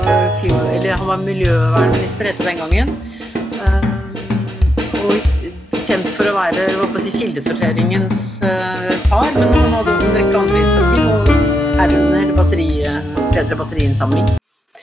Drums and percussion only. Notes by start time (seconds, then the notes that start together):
0.03 ride
0.49 hi-hat pedal, ride
0.81 ride
0.97 ride
1.45 hi-hat pedal, ride
1.77 snare, ride
1.92 snare
2.24 snare
2.40 snare, hi-hat pedal
2.56 snare
2.71 kick
2.87 high tom
3.20 snare
3.35 hi-hat pedal, high tom
3.52 snare
3.67 kick
3.83 floor tom
4.15 snare
4.30 floor tom, hi-hat pedal
4.46 snare
4.62 kick
4.77 snare
4.94 snare
5.09 snare
5.25 kick, hi-hat pedal
5.73 snare
5.89 snare
6.05 snare
6.20 snare, hi-hat pedal
6.52 snare
6.67 snare
6.83 high tom
6.98 high tom
7.14 hi-hat pedal, high tom
7.46 high tom
7.62 floor tom
7.78 floor tom
7.94 floor tom
8.10 floor tom, hi-hat pedal
8.42 floor tom
8.58 snare
8.74 snare
8.90 snare
9.05 kick, hi-hat pedal
9.21 snare
9.37 snare
9.52 kick, crash
10.00 hi-hat pedal, ride
10.32 ride
10.48 ride
10.79 snare
10.95 hi-hat pedal, ride
11.26 kick, ride
11.73 kick
11.90 hi-hat pedal, ride
12.22 ride
12.38 ride
12.69 kick, ride
12.84 hi-hat pedal, ride
13.17 ride
13.33 ride
13.80 hi-hat pedal, ride
14.12 ride
14.27 ride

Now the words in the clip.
klima, eller han var miljøvernminister, het det den gangen. Um, og kjent for å være å si, kildesorteringens uh, far, men han hadde også en rekke andre initiativ, og herunder batteri, bedre batteriinnsamling.